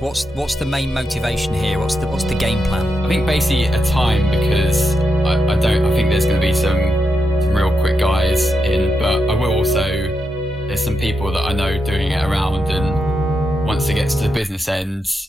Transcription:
Already playing: synth drone C#2 C#3, analog synth pad F#4 C#5 D#5, synth texture B4
1.01 bass clarinet D#3
2.12 bass clarinet F#3
3.23 bass clarinet E3
9.84 synth drone C#2 C#3
10.97 bass clarinet C#3
12.10 bass clarinet D#3
12.76 church bells B2
13.73 bass clarinet C#3

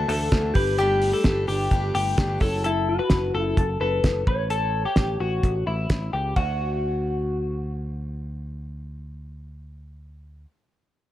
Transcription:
Already playing: steel-string acoustic guitar E3 A3 D4 F#4, clean electric guitar A4
0.08 picked electric bass D2, clean electric guitar A4, open hi-hat
0.31 picked electric bass D2, steel-string acoustic guitar E3 A3 D4 F#4, kick, snare, closed hi-hat
0.54 picked electric bass G1, steel-string acoustic guitar D4 G4 B4, clean electric guitar G4 B4, kick, open hi-hat
0.78 steel-string acoustic guitar G3 A3 D4 G4 B4, clean electric guitar G4, closed hi-hat
1.02 open hi-hat
1.13 clean electric guitar A4
1.24 picked electric bass G1, steel-string acoustic guitar A3 D4 G4 B4, kick, snare, closed hi-hat
1.47 picked electric bass G1, steel-string acoustic guitar D4 G4 B4, clean electric guitar G4, open hi-hat
1.71 picked electric bass G1, steel-string acoustic guitar A3 D4 G4 B4, kick, closed hi-hat
1.95 picked electric bass G1, clean electric guitar G4, open hi-hat
2.17 picked electric bass G1, steel-string acoustic guitar A3 D4 G4 B4, kick, snare, closed hi-hat
2.40 picked electric bass F#1, steel-string acoustic guitar E4 F#4 C#5, clean electric guitar A4, kick, open hi-hat
2.64 clean electric guitar E4 A4, closed hi-hat
2.89 clean electric guitar F#4
2.99 clean electric guitar B4
3.10 picked electric bass F#1, kick, snare, closed hi-hat
3.34 picked electric bass F#1, clean electric guitar A4
3.42 clean electric guitar E4
3.57 picked electric bass F#1, clean electric guitar A4, kick, closed hi-hat
3.80 picked electric bass F#1, clean electric guitar A4 B4
4.04 picked electric bass F#1, kick, snare, closed hi-hat
4.27 picked electric bass A1, clean electric guitar B4 C#5, kick
4.50 clean electric guitar A4, closed hi-hat
4.86 clean electric guitar G4
4.96 picked electric bass A1, kick, snare, closed hi-hat
5.20 picked electric bass A1, clean electric guitar F#4
5.43 picked electric bass A1, kick, closed hi-hat
5.67 picked electric bass A1, clean electric guitar E4
5.90 picked electric bass A1, kick, snare, closed hi-hat
6.13 picked electric bass C#2, clean electric guitar G4
6.36 picked electric bass D2, clean electric guitar F#4 F#5, kick, ride

